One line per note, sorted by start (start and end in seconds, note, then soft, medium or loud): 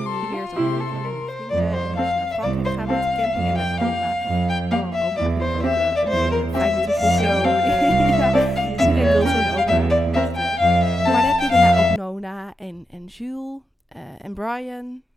0.06 0.34 A4 soft
0.06 1.27 C6 soft
0.33 0.57 F4 soft
0.55 0.95 C3 soft
0.55 0.78 E4 soft
0.55 0.82 G4 soft
0.80 1.06 A4 soft
1.04 1.29 A#4 soft
1.28 1.49 C5 soft
1.50 1.90 F2 soft
1.50 1.58 D5 medium
1.73 1.96 C5 medium
1.96 2.06 C4 soft
1.96 2.05 A4 soft
1.96 2.31 F5 medium
2.31 2.36 E5 soft
2.42 2.82 C2 soft
2.42 2.50 D5 medium
2.65 2.73 C5 medium
2.88 2.97 C4 soft
2.88 2.97 A4 soft
2.88 3.25 F5 medium
3.23 3.35 E5 medium
3.33 3.72 F2 medium
3.33 3.57 F5 medium
3.58 3.80 G5 medium
3.80 3.89 A#3 soft
3.80 3.89 G4 soft
3.80 4.47 F5 medium
4.26 4.64 F2 soft
4.49 4.57 G5 medium
4.71 4.79 A#3 soft
4.71 4.80 G4 soft
4.71 4.79 F5 medium
4.93 5.16 E5 medium
5.17 5.56 E2 medium
5.17 5.25 D5 medium
5.40 5.62 C5 medium
5.63 5.71 C4 soft
5.63 5.72 G4 soft
5.63 5.96 E5 medium
5.96 6.01 D5 medium
6.08 6.47 E2 medium
6.08 6.31 C5 medium
6.31 6.39 A#4 medium
6.54 6.63 C4 soft
6.54 6.62 G4 soft
6.54 6.87 E5 medium
6.89 6.99 D5 medium
6.99 7.36 F2 medium
6.99 7.20 F5 medium
7.20 7.46 G5 medium
7.44 7.52 C4 soft
7.44 7.52 A4 soft
7.44 8.14 F5 medium
7.89 8.26 C2 medium
8.13 8.34 E5 medium
8.33 8.42 C4 soft
8.33 8.41 A4 medium
8.33 8.43 D5 medium
8.56 8.64 F5 medium
8.78 9.17 E2 medium
8.78 8.86 E5 medium
9.01 9.23 C#5 medium
9.23 9.32 C#4 soft
9.23 9.33 A#4 soft
9.23 9.57 G5 medium
9.58 9.63 F5 medium
9.68 10.07 E2 medium
9.68 9.76 E5 medium
9.90 9.98 D5 medium
10.14 10.23 C4 soft
10.14 10.24 A#4 medium
10.14 10.22 E5 medium
10.36 10.59 G5 medium
10.60 10.99 F2 medium
10.60 10.83 F5 medium
10.83 11.07 E5 medium
11.06 11.14 C4 soft
11.06 11.16 A4 soft
11.06 11.40 A5 medium
11.40 11.51 G5 medium
11.52 11.91 F2 medium
11.52 11.74 F5 loud
11.75 11.96 E5 medium